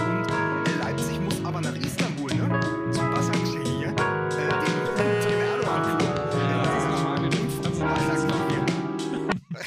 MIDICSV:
0, 0, Header, 1, 9, 480
1, 0, Start_track
1, 0, Key_signature, 5, "minor"
1, 0, Tempo, 666667
1, 945, Time_signature, 4, 2, 24, 8
1, 6712, End_track
2, 0, Start_track
2, 0, Title_t, "Tine electric piano"
2, 0, Program_c, 0, 4
2, 0, Control_c, 0, 64, 127
2, 0, Note_on_c, 0, 56, 90
2, 0, Note_on_c, 0, 64, 90
2, 0, Note_on_c, 0, 70, 86
2, 0, Note_on_c, 0, 73, 122
2, 0, Note_on_c, 0, 76, 100
2, 143, Note_off_c, 0, 56, 0
2, 149, Note_off_c, 0, 64, 0
2, 154, Note_off_c, 0, 70, 0
2, 160, Note_off_c, 0, 76, 0
2, 212, Note_on_c, 0, 56, 74
2, 222, Note_on_c, 0, 64, 71
2, 235, Note_on_c, 0, 70, 81
2, 244, Note_off_c, 0, 73, 0
2, 244, Note_on_c, 0, 73, 89
2, 938, Note_off_c, 0, 56, 0
2, 943, Note_off_c, 0, 64, 0
2, 950, Note_off_c, 0, 70, 0
2, 953, Control_c, 0, 64, 0
2, 954, Note_off_c, 0, 73, 0
2, 1076, Control_c, 0, 64, 127
2, 1800, Note_on_c, 0, 64, 85
2, 1813, Note_on_c, 0, 68, 77
2, 1828, Note_on_c, 0, 73, 93
2, 2068, Note_off_c, 0, 64, 0
2, 2074, Note_off_c, 0, 68, 0
2, 2082, Note_off_c, 0, 73, 0
2, 2139, Note_on_c, 0, 64, 87
2, 2157, Note_on_c, 0, 68, 73
2, 2170, Note_on_c, 0, 76, 80
2, 2695, Note_off_c, 0, 64, 0
2, 2704, Note_off_c, 0, 68, 0
2, 2710, Note_off_c, 0, 76, 0
2, 2856, Note_on_c, 0, 56, 105
2, 2864, Note_on_c, 0, 66, 89
2, 2871, Note_on_c, 0, 70, 101
2, 2872, Control_c, 0, 64, 0
2, 2881, Note_on_c, 0, 71, 97
2, 2886, Note_on_c, 0, 73, 114
2, 2989, Control_c, 0, 64, 127
2, 3137, Note_off_c, 0, 56, 0
2, 3141, Note_off_c, 0, 66, 0
2, 3144, Note_off_c, 0, 70, 0
2, 3149, Note_off_c, 0, 71, 0
2, 3151, Note_off_c, 0, 73, 0
2, 3227, Note_on_c, 0, 56, 83
2, 3238, Note_on_c, 0, 66, 77
2, 3246, Note_on_c, 0, 70, 74
2, 3252, Note_on_c, 0, 71, 77
2, 3260, Note_on_c, 0, 73, 91
2, 3501, Note_off_c, 0, 56, 0
2, 3507, Note_off_c, 0, 66, 0
2, 3511, Note_off_c, 0, 70, 0
2, 3514, Note_off_c, 0, 71, 0
2, 3518, Note_off_c, 0, 73, 0
2, 3569, Note_on_c, 0, 56, 69
2, 3576, Note_on_c, 0, 66, 61
2, 3583, Note_on_c, 0, 70, 61
2, 3593, Note_on_c, 0, 71, 68
2, 3596, Note_on_c, 0, 73, 74
2, 3955, Note_off_c, 0, 56, 0
2, 3959, Note_off_c, 0, 66, 0
2, 3962, Note_off_c, 0, 70, 0
2, 3967, Note_off_c, 0, 71, 0
2, 3968, Note_off_c, 0, 73, 0
2, 4052, Note_on_c, 0, 56, 71
2, 4062, Note_on_c, 0, 66, 65
2, 4073, Note_on_c, 0, 70, 69
2, 4078, Note_on_c, 0, 71, 65
2, 4088, Note_on_c, 0, 75, 76
2, 4296, Note_on_c, 0, 52, 73
2, 4298, Note_off_c, 0, 56, 0
2, 4303, Note_off_c, 0, 66, 0
2, 4307, Note_on_c, 0, 62, 71
2, 4309, Note_off_c, 0, 70, 0
2, 4311, Note_off_c, 0, 71, 0
2, 4314, Note_on_c, 0, 66, 68
2, 4315, Control_c, 0, 64, 0
2, 4316, Note_off_c, 0, 75, 0
2, 4324, Note_on_c, 0, 67, 66
2, 4367, Note_off_c, 0, 67, 0
2, 4372, Note_on_c, 0, 68, 81
2, 4445, Control_c, 0, 64, 127
2, 4697, Note_off_c, 0, 52, 0
2, 4703, Note_off_c, 0, 62, 0
2, 4706, Note_off_c, 0, 66, 0
2, 4735, Note_off_c, 0, 68, 0
2, 4771, Note_on_c, 0, 51, 89
2, 4781, Note_on_c, 0, 61, 83
2, 4790, Note_on_c, 0, 64, 89
2, 4793, Control_c, 0, 64, 0
2, 4804, Note_on_c, 0, 66, 89
2, 4846, Note_on_c, 0, 67, 108
2, 4847, Note_off_c, 0, 66, 0
2, 4925, Control_c, 0, 64, 127
2, 5424, Note_off_c, 0, 51, 0
2, 5429, Note_off_c, 0, 61, 0
2, 5434, Note_off_c, 0, 64, 0
2, 5461, Note_off_c, 0, 67, 0
2, 5621, Note_on_c, 0, 51, 102
2, 5633, Note_on_c, 0, 61, 86
2, 5643, Note_on_c, 0, 64, 80
2, 5653, Note_on_c, 0, 70, 107
2, 5898, Note_off_c, 0, 51, 0
2, 5905, Note_off_c, 0, 61, 0
2, 5910, Note_off_c, 0, 64, 0
2, 5915, Note_off_c, 0, 70, 0
2, 5969, Note_on_c, 0, 51, 72
2, 5976, Note_on_c, 0, 61, 73
2, 5990, Note_on_c, 0, 64, 72
2, 6000, Note_on_c, 0, 66, 72
2, 6045, Note_off_c, 0, 66, 0
2, 6046, Note_on_c, 0, 67, 82
2, 6530, Note_off_c, 0, 51, 0
2, 6533, Note_off_c, 0, 61, 0
2, 6540, Note_off_c, 0, 64, 0
2, 6568, Note_off_c, 0, 67, 0
2, 6687, Note_on_c, 0, 56, 117
2, 6712, Note_off_c, 0, 56, 0
2, 6712, End_track
3, 0, Start_track
3, 0, Title_t, "Hollow-body jazz guitar"
3, 0, Program_c, 1, 26
3, 0, Note_on_c, 1, 63, 90
3, 75, Note_off_c, 1, 63, 0
3, 373, Note_on_c, 1, 61, 69
3, 433, Note_off_c, 1, 61, 0
3, 709, Note_on_c, 1, 58, 77
3, 791, Note_off_c, 1, 58, 0
3, 947, Note_on_c, 1, 61, 70
3, 1030, Note_off_c, 1, 61, 0
3, 1183, Note_on_c, 1, 59, 76
3, 1267, Note_off_c, 1, 59, 0
3, 1662, Note_on_c, 1, 63, 75
3, 1747, Note_off_c, 1, 63, 0
3, 1802, Note_on_c, 1, 61, 71
3, 1866, Note_off_c, 1, 61, 0
3, 1907, Note_on_c, 1, 63, 74
3, 1990, Note_off_c, 1, 63, 0
3, 2278, Note_on_c, 1, 61, 72
3, 2343, Note_off_c, 1, 61, 0
3, 2632, Note_on_c, 1, 59, 72
3, 2713, Note_off_c, 1, 59, 0
3, 6712, End_track
4, 0, Start_track
4, 0, Title_t, "String machine"
4, 0, Program_c, 2, 50
4, 0, Note_on_c, 2, 56, 79
4, 0, Note_on_c, 2, 58, 75
4, 0, Note_on_c, 2, 64, 78
4, 0, Note_on_c, 2, 66, 89
4, 920, Note_off_c, 2, 58, 0
4, 946, Note_on_c, 2, 61, 76
4, 2831, Note_off_c, 2, 66, 0
4, 2832, Note_off_c, 2, 56, 0
4, 2838, Note_off_c, 2, 64, 0
4, 2846, Note_off_c, 2, 61, 0
4, 2858, Note_on_c, 2, 56, 78
4, 2859, Note_on_c, 2, 59, 80
4, 2861, Note_on_c, 2, 66, 92
4, 2864, Note_on_c, 2, 49, 75
4, 4287, Note_off_c, 2, 56, 0
4, 4288, Note_off_c, 2, 59, 0
4, 4290, Note_off_c, 2, 49, 0
4, 4306, Note_on_c, 2, 74, 65
4, 4308, Note_on_c, 2, 52, 68
4, 4314, Note_on_c, 2, 56, 59
4, 4764, Note_off_c, 2, 66, 0
4, 4772, Note_on_c, 2, 51, 90
4, 4773, Note_on_c, 2, 61, 78
4, 4774, Note_on_c, 2, 55, 74
4, 4774, Note_on_c, 2, 64, 88
4, 4781, Note_off_c, 2, 74, 0
4, 4782, Note_off_c, 2, 52, 0
4, 4784, Note_off_c, 2, 56, 0
4, 6679, Note_off_c, 2, 51, 0
4, 6680, Note_off_c, 2, 55, 0
4, 6680, Note_off_c, 2, 61, 0
4, 6680, Note_off_c, 2, 64, 0
4, 6712, End_track
5, 0, Start_track
5, 0, Title_t, "Tenor saxophone"
5, 0, Program_c, 3, 66
5, 3598, Note_on_c, 3, 56, 120
5, 4083, Note_on_c, 3, 52, 95
5, 4094, Note_off_c, 3, 56, 0
5, 4323, Note_on_c, 3, 50, 87
5, 4333, Note_off_c, 3, 52, 0
5, 4560, Note_on_c, 3, 49, 89
5, 4571, Note_off_c, 3, 50, 0
5, 5272, Note_off_c, 3, 49, 0
5, 6712, End_track
6, 0, Start_track
6, 0, Title_t, "Fingered electric bass"
6, 0, Program_c, 4, 33
6, 0, Note_on_c, 4, 34, 85
6, 157, Note_off_c, 4, 34, 0
6, 212, Note_on_c, 4, 32, 87
6, 421, Note_off_c, 4, 32, 0
6, 604, Note_on_c, 4, 30, 84
6, 715, Note_on_c, 4, 39, 84
6, 725, Note_off_c, 4, 30, 0
6, 914, Note_off_c, 4, 39, 0
6, 949, Note_on_c, 4, 32, 112
6, 1266, Note_off_c, 4, 32, 0
6, 1674, Note_on_c, 4, 34, 88
6, 1874, Note_off_c, 4, 34, 0
6, 2057, Note_on_c, 4, 35, 91
6, 2127, Note_off_c, 4, 35, 0
6, 2131, Note_on_c, 4, 35, 82
6, 2252, Note_off_c, 4, 35, 0
6, 2279, Note_on_c, 4, 34, 82
6, 2368, Note_off_c, 4, 34, 0
6, 2395, Note_on_c, 4, 35, 78
6, 2506, Note_off_c, 4, 35, 0
6, 2630, Note_on_c, 4, 30, 84
6, 2743, Note_off_c, 4, 30, 0
6, 2773, Note_on_c, 4, 32, 77
6, 2856, Note_off_c, 4, 32, 0
6, 2872, Note_on_c, 4, 32, 100
6, 3276, Note_off_c, 4, 32, 0
6, 3598, Note_on_c, 4, 34, 88
6, 3911, Note_off_c, 4, 34, 0
6, 4057, Note_on_c, 4, 32, 88
6, 4175, Note_off_c, 4, 32, 0
6, 4213, Note_on_c, 4, 44, 96
6, 4296, Note_off_c, 4, 44, 0
6, 4313, Note_on_c, 4, 28, 86
6, 4424, Note_off_c, 4, 28, 0
6, 4447, Note_on_c, 4, 32, 84
6, 4532, Note_off_c, 4, 32, 0
6, 4554, Note_on_c, 4, 34, 90
6, 4792, Note_off_c, 4, 34, 0
6, 4792, Note_on_c, 4, 39, 104
6, 4992, Note_off_c, 4, 39, 0
6, 5172, Note_on_c, 4, 37, 76
6, 5459, Note_off_c, 4, 37, 0
6, 5518, Note_on_c, 4, 39, 99
6, 5716, Note_off_c, 4, 39, 0
6, 5742, Note_on_c, 4, 37, 103
6, 5947, Note_off_c, 4, 37, 0
6, 6129, Note_on_c, 4, 37, 78
6, 6214, Note_off_c, 4, 37, 0
6, 6712, End_track
7, 0, Start_track
7, 0, Title_t, "Muted fingered electric bass strokes"
7, 1326, Note_on_c, 9, 29, 41
7, 1398, Note_off_c, 9, 29, 0
7, 6712, End_track
8, 0, Start_track
8, 0, Title_t, "Muted hollow-body jazz guitar strokes"
8, 235, Note_on_c, 9, 29, 45
8, 307, Note_off_c, 9, 29, 0
8, 1424, Note_on_c, 9, 29, 40
8, 1496, Note_off_c, 9, 29, 0
8, 2154, Note_on_c, 9, 29, 42
8, 2226, Note_off_c, 9, 29, 0
8, 6712, End_track
9, 0, Start_track
9, 0, Title_t, "Drums"
9, 206, Note_on_c, 9, 36, 98
9, 224, Note_on_c, 9, 42, 69
9, 240, Note_on_c, 9, 38, 36
9, 278, Note_off_c, 9, 36, 0
9, 296, Note_off_c, 9, 42, 0
9, 312, Note_off_c, 9, 38, 0
9, 474, Note_on_c, 9, 26, 75
9, 475, Note_on_c, 9, 42, 73
9, 480, Note_on_c, 9, 38, 101
9, 546, Note_off_c, 9, 26, 0
9, 547, Note_off_c, 9, 42, 0
9, 552, Note_off_c, 9, 38, 0
9, 596, Note_on_c, 9, 36, 85
9, 668, Note_off_c, 9, 36, 0
9, 705, Note_on_c, 9, 42, 74
9, 777, Note_off_c, 9, 42, 0
9, 941, Note_on_c, 9, 36, 102
9, 942, Note_on_c, 9, 42, 68
9, 1013, Note_off_c, 9, 36, 0
9, 1014, Note_off_c, 9, 42, 0
9, 1175, Note_on_c, 9, 42, 59
9, 1247, Note_off_c, 9, 42, 0
9, 1322, Note_on_c, 9, 36, 94
9, 1394, Note_off_c, 9, 36, 0
9, 1427, Note_on_c, 9, 42, 80
9, 1435, Note_on_c, 9, 26, 75
9, 1441, Note_on_c, 9, 38, 93
9, 1499, Note_off_c, 9, 42, 0
9, 1507, Note_off_c, 9, 26, 0
9, 1513, Note_off_c, 9, 38, 0
9, 1566, Note_on_c, 9, 42, 39
9, 1638, Note_off_c, 9, 42, 0
9, 1647, Note_on_c, 9, 42, 63
9, 1667, Note_on_c, 9, 36, 95
9, 1719, Note_off_c, 9, 42, 0
9, 1739, Note_off_c, 9, 36, 0
9, 1888, Note_on_c, 9, 36, 84
9, 1903, Note_on_c, 9, 42, 70
9, 1960, Note_off_c, 9, 36, 0
9, 1975, Note_off_c, 9, 42, 0
9, 2127, Note_on_c, 9, 36, 102
9, 2142, Note_on_c, 9, 42, 69
9, 2199, Note_off_c, 9, 36, 0
9, 2214, Note_off_c, 9, 42, 0
9, 2274, Note_on_c, 9, 36, 81
9, 2280, Note_on_c, 9, 42, 42
9, 2308, Note_on_c, 9, 38, 32
9, 2346, Note_off_c, 9, 36, 0
9, 2352, Note_off_c, 9, 42, 0
9, 2380, Note_off_c, 9, 38, 0
9, 2400, Note_on_c, 9, 26, 78
9, 2400, Note_on_c, 9, 42, 73
9, 2406, Note_on_c, 9, 38, 91
9, 2472, Note_off_c, 9, 26, 0
9, 2472, Note_off_c, 9, 42, 0
9, 2478, Note_off_c, 9, 38, 0
9, 2629, Note_on_c, 9, 42, 69
9, 2701, Note_off_c, 9, 42, 0
9, 2865, Note_on_c, 9, 36, 104
9, 2867, Note_on_c, 9, 42, 73
9, 2937, Note_off_c, 9, 36, 0
9, 2939, Note_off_c, 9, 42, 0
9, 3101, Note_on_c, 9, 42, 64
9, 3173, Note_off_c, 9, 42, 0
9, 3245, Note_on_c, 9, 36, 83
9, 3317, Note_off_c, 9, 36, 0
9, 3351, Note_on_c, 9, 42, 81
9, 3359, Note_on_c, 9, 26, 84
9, 3365, Note_on_c, 9, 38, 96
9, 3423, Note_off_c, 9, 42, 0
9, 3431, Note_off_c, 9, 26, 0
9, 3437, Note_off_c, 9, 38, 0
9, 3495, Note_on_c, 9, 42, 38
9, 3567, Note_off_c, 9, 42, 0
9, 3572, Note_on_c, 9, 42, 57
9, 3590, Note_on_c, 9, 36, 100
9, 3644, Note_off_c, 9, 42, 0
9, 3662, Note_off_c, 9, 36, 0
9, 3812, Note_on_c, 9, 36, 89
9, 3829, Note_on_c, 9, 42, 70
9, 3884, Note_off_c, 9, 36, 0
9, 3901, Note_off_c, 9, 42, 0
9, 4049, Note_on_c, 9, 36, 102
9, 4066, Note_on_c, 9, 42, 67
9, 4082, Note_on_c, 9, 38, 33
9, 4121, Note_off_c, 9, 36, 0
9, 4138, Note_off_c, 9, 42, 0
9, 4154, Note_off_c, 9, 38, 0
9, 4202, Note_on_c, 9, 42, 40
9, 4274, Note_off_c, 9, 42, 0
9, 4318, Note_on_c, 9, 26, 76
9, 4319, Note_on_c, 9, 42, 79
9, 4324, Note_on_c, 9, 38, 95
9, 4390, Note_off_c, 9, 26, 0
9, 4391, Note_off_c, 9, 42, 0
9, 4396, Note_off_c, 9, 38, 0
9, 4439, Note_on_c, 9, 36, 100
9, 4511, Note_off_c, 9, 36, 0
9, 4546, Note_on_c, 9, 42, 73
9, 4618, Note_off_c, 9, 42, 0
9, 4783, Note_on_c, 9, 42, 75
9, 4784, Note_on_c, 9, 36, 96
9, 4855, Note_off_c, 9, 42, 0
9, 4856, Note_off_c, 9, 36, 0
9, 5017, Note_on_c, 9, 42, 62
9, 5089, Note_off_c, 9, 42, 0
9, 5164, Note_on_c, 9, 36, 78
9, 5236, Note_off_c, 9, 36, 0
9, 5266, Note_on_c, 9, 42, 82
9, 5274, Note_on_c, 9, 26, 78
9, 5280, Note_on_c, 9, 38, 101
9, 5338, Note_off_c, 9, 42, 0
9, 5346, Note_off_c, 9, 26, 0
9, 5352, Note_off_c, 9, 38, 0
9, 5407, Note_on_c, 9, 42, 45
9, 5479, Note_off_c, 9, 42, 0
9, 5493, Note_on_c, 9, 42, 63
9, 5511, Note_on_c, 9, 36, 99
9, 5565, Note_off_c, 9, 42, 0
9, 5583, Note_off_c, 9, 36, 0
9, 5732, Note_on_c, 9, 36, 93
9, 5748, Note_on_c, 9, 42, 70
9, 5804, Note_off_c, 9, 36, 0
9, 5820, Note_off_c, 9, 42, 0
9, 5972, Note_on_c, 9, 36, 96
9, 5994, Note_on_c, 9, 42, 73
9, 6010, Note_on_c, 9, 38, 38
9, 6044, Note_off_c, 9, 36, 0
9, 6066, Note_off_c, 9, 42, 0
9, 6082, Note_off_c, 9, 38, 0
9, 6120, Note_on_c, 9, 36, 81
9, 6130, Note_on_c, 9, 42, 44
9, 6192, Note_off_c, 9, 36, 0
9, 6202, Note_off_c, 9, 42, 0
9, 6247, Note_on_c, 9, 26, 76
9, 6248, Note_on_c, 9, 42, 76
9, 6253, Note_on_c, 9, 38, 99
9, 6319, Note_off_c, 9, 26, 0
9, 6320, Note_off_c, 9, 42, 0
9, 6325, Note_off_c, 9, 38, 0
9, 6473, Note_on_c, 9, 42, 74
9, 6545, Note_off_c, 9, 42, 0
9, 6712, End_track
0, 0, End_of_file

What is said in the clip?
und äh, Leipzig muss aber nach Istanbul, ne? Zu Başakşehir, äh, dem, dem Erdogan-Club. Ja, Lass das nochmal, bitte. Und Kannst Başakşehir.